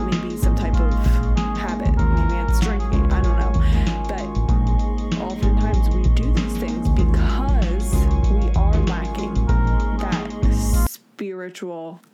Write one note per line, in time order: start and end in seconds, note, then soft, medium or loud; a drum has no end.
0.00 0.41 C#3 medium
0.00 0.41 G#3 medium
0.00 0.43 A#3 medium
0.00 0.43 C4 medium
0.00 0.44 D#4 loud
0.00 0.26 G#4 medium
0.00 1.97 G#4 medium
0.00 1.97 D#5 medium
0.00 1.97 C6 medium
0.00 4.45 C#6 medium
0.12 snare loud
0.12 closed hi-hat medium
0.30 closed hi-hat medium
0.42 0.68 G#1 medium
0.42 1.33 C#3 medium
0.42 1.34 G#3 medium
0.42 1.35 A#3 medium
0.42 1.36 C4 medium
0.42 1.36 D#4 loud
0.42 kick medium
0.42 closed hi-hat medium
0.61 closed hi-hat medium
0.73 1.01 F4 medium
0.73 kick medium
0.73 closed hi-hat loud
0.91 muted fingered electric bass stroke soft
0.91 closed hi-hat medium
1.04 1.31 A#1 medium
1.04 1.33 F4 medium
1.04 kick medium
1.04 closed hi-hat medium
1.23 closed hi-hat medium
1.34 1.65 C#3 medium
1.34 1.65 G#3 medium
1.34 1.65 A#3 medium
1.34 1.65 C4 medium
1.34 1.65 D#4 loud
1.34 1.64 G#4 medium
1.34 snare loud
1.34 closed hi-hat loud
1.55 snare soft
1.55 closed hi-hat medium
1.66 2.04 C#3 medium
1.66 1.98 G#3 medium
1.66 1.96 A#3 medium
1.66 1.97 C4 medium
1.66 1.97 D#4 medium
1.66 closed hi-hat medium
1.85 1.96 D2 loud
1.85 kick medium
1.85 closed hi-hat soft
1.98 2.24 D#2 loud
1.98 2.90 D#3 medium
1.98 2.91 F#3 medium
1.98 4.47 F#3 medium
1.98 2.91 G#3 medium
1.98 2.93 C#4 medium
1.98 2.93 F4 loud
1.98 2.57 A#4 loud
1.98 4.47 F5 medium
1.98 4.47 G#5 medium
1.98 kick loud
1.98 closed hi-hat medium
2.17 closed hi-hat medium
2.29 closed hi-hat medium
2.48 kick medium
2.48 closed hi-hat soft
2.61 2.78 F#4 medium
2.61 snare loud
2.61 closed hi-hat medium
2.79 2.91 G#4 medium
2.79 closed hi-hat medium
2.91 3.18 C#2 medium
2.91 3.71 D#3 medium
2.91 3.72 F#3 medium
2.91 3.72 G#3 medium
2.91 3.51 C#4 medium
2.91 3.51 F4 loud
2.91 3.82 C#5 medium
2.91 kick medium
2.91 closed hi-hat medium
3.11 closed hi-hat medium
3.23 kick medium
3.23 closed hi-hat loud
3.41 muted fingered electric bass stroke soft
3.41 closed hi-hat medium
3.54 3.81 D#2 medium
3.54 kick loud
3.54 closed hi-hat medium
3.72 3.85 D#3 loud
3.72 3.86 F#3 medium
3.72 3.86 G#3 medium
3.72 3.87 C#4 medium
3.72 3.87 F4 loud
3.72 snare soft
3.72 closed hi-hat medium
3.87 4.14 D#3 medium
3.87 4.15 F#3 medium
3.87 4.16 G#3 medium
3.87 4.16 C#4 medium
3.87 4.16 F4 medium
3.87 snare loud
3.87 closed hi-hat medium
4.05 closed hi-hat medium
4.16 4.54 D#3 medium
4.16 4.54 F#3 medium
4.16 4.48 G#3 medium
4.16 4.46 C#4 medium
4.16 4.47 F4 medium
4.16 closed hi-hat medium
4.35 4.47 A1 medium
4.35 closed hi-hat soft
4.48 4.74 A#1 loud
4.48 5.41 C#3 medium
4.48 5.41 G#3 medium
4.48 5.43 A#3 medium
4.48 5.43 C4 medium
4.48 5.44 D#4 loud
4.48 6.96 G#4 medium
4.48 6.96 D#5 medium
4.48 6.96 C6 medium
4.48 6.96 C#6 medium
4.48 kick loud
4.48 closed hi-hat medium
4.67 closed hi-hat medium
4.79 closed hi-hat medium
4.98 closed hi-hat soft
5.12 snare loud
5.12 closed hi-hat medium
5.30 closed hi-hat medium
5.42 5.68 G#1 loud
5.42 6.33 C#3 medium
5.42 6.34 G#3 medium
5.42 6.35 A#3 medium
5.42 6.35 C4 medium
5.42 6.36 D#4 loud
5.42 kick medium
5.42 closed hi-hat medium
5.61 closed hi-hat medium
5.73 kick medium
5.73 closed hi-hat loud
5.91 muted fingered electric bass stroke soft
5.91 closed hi-hat medium
6.04 6.31 A#1 medium
6.04 kick loud
6.04 closed hi-hat medium
6.23 closed hi-hat medium
6.34 6.65 C#3 medium
6.34 6.65 G#3 medium
6.34 6.65 A#3 medium
6.34 6.65 C4 medium
6.34 6.65 D#4 loud
6.34 snare loud
6.34 closed hi-hat loud
6.55 snare soft
6.55 closed hi-hat medium
6.66 7.04 C#3 medium
6.66 6.97 G#3 medium
6.66 6.96 A#3 medium
6.66 6.97 C4 medium
6.66 6.97 D#4 medium
6.66 closed hi-hat medium
6.85 6.96 D2 medium
6.85 kick medium
6.85 closed hi-hat soft
6.97 7.24 D#2 loud
6.97 7.90 D#3 medium
6.97 7.91 F#3 medium
6.97 9.46 F#3 medium
6.97 7.91 G#3 medium
6.97 7.93 C#4 medium
6.97 7.93 F4 loud
6.97 9.46 F5 medium
6.97 9.46 G#5 medium
6.97 9.46 C#6 loud
6.97 kick loud
6.97 closed hi-hat medium
7.17 closed hi-hat medium
7.30 closed hi-hat medium
7.48 kick medium
7.48 closed hi-hat soft
7.62 snare loud
7.62 closed hi-hat medium
7.80 closed hi-hat medium
7.91 8.18 C#2 medium
7.91 8.71 D#3 medium
7.91 8.71 F#3 medium
7.91 8.72 G#3 medium
7.91 8.51 C#4 medium
7.91 8.51 F4 loud
7.91 kick medium
7.91 closed hi-hat medium
8.11 closed hi-hat medium
8.23 kick loud
8.23 closed hi-hat loud
8.42 muted fingered electric bass stroke soft
8.42 closed hi-hat medium
8.54 8.81 D#2 medium
8.54 kick medium
8.54 closed hi-hat medium
8.72 8.85 D#3 loud
8.72 8.86 F#3 medium
8.72 8.86 G#3 medium
8.72 8.87 C#4 medium
8.72 8.87 F4 loud
8.72 snare soft
8.72 closed hi-hat medium
8.86 9.14 D#3 medium
8.86 9.15 F#3 medium
8.86 9.15 G#3 medium
8.86 9.16 C#4 medium
8.86 9.17 F4 medium
8.86 snare loud
8.86 closed hi-hat medium
9.05 closed hi-hat medium
9.16 9.54 D#3 medium
9.16 9.54 F#3 medium
9.16 9.48 G#3 medium
9.16 9.46 C#4 medium
9.16 9.47 F4 loud
9.16 closed hi-hat medium
9.35 9.47 A1 medium
9.35 closed hi-hat soft
9.48 9.74 A#1 loud
9.48 10.40 C#3 medium
9.48 10.41 G#3 medium
9.48 10.42 A#3 medium
9.48 10.43 C4 medium
9.48 10.43 D#4 loud
9.48 10.87 G#4 medium
9.48 9.95 A#4 loud
9.48 10.87 D#5 medium
9.48 10.87 C6 medium
9.48 10.87 C#6 medium
9.48 kick loud
9.48 closed hi-hat medium
9.67 closed hi-hat medium
9.80 closed hi-hat medium
9.98 10.26 G#4 medium
9.98 closed hi-hat soft
10.12 snare loud
10.12 closed hi-hat loud
10.30 closed hi-hat medium
10.42 10.68 G#1 medium
10.42 10.87 C#3 medium
10.42 10.87 G#3 medium
10.42 10.87 A#3 medium
10.42 10.87 C4 medium
10.42 10.87 D#4 loud
10.42 kick medium
10.42 closed hi-hat medium
10.61 closed hi-hat medium
10.73 10.87 F4 medium
10.73 kick medium
10.73 closed hi-hat loud